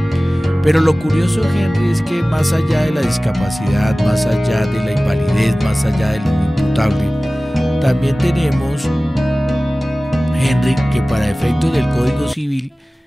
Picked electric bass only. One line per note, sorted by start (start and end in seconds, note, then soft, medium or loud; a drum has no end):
0.12 0.38 F1 medium
0.44 0.96 F#1 loud
1.09 1.35 G#1 medium
1.41 1.67 F#1 medium
1.74 1.99 G#1 medium
2.06 muted picked electric bass stroke soft
2.22 2.35 A#1 medium
2.37 2.63 F#1 medium
2.70 2.83 A#1 loud
3.03 3.54 B1 loud
3.67 3.93 C#2 medium
4.00 4.92 B1 medium
4.96 5.22 C#2 medium
5.28 5.54 B1 loud
5.60 6.12 C#2 medium
6.25 6.51 D#2 medium
6.57 7.50 C#2 medium
7.54 7.80 D#2 medium
7.86 8.12 B1 loud
8.19 8.70 C#2 loud
8.84 9.09 D#2 medium
9.15 10.08 C#2 medium
10.13 10.38 D#2 medium
10.44 10.70 B1 medium
10.77 11.28 C#2 loud
11.41 11.67 D#2 medium
11.74 12.33 C#2 medium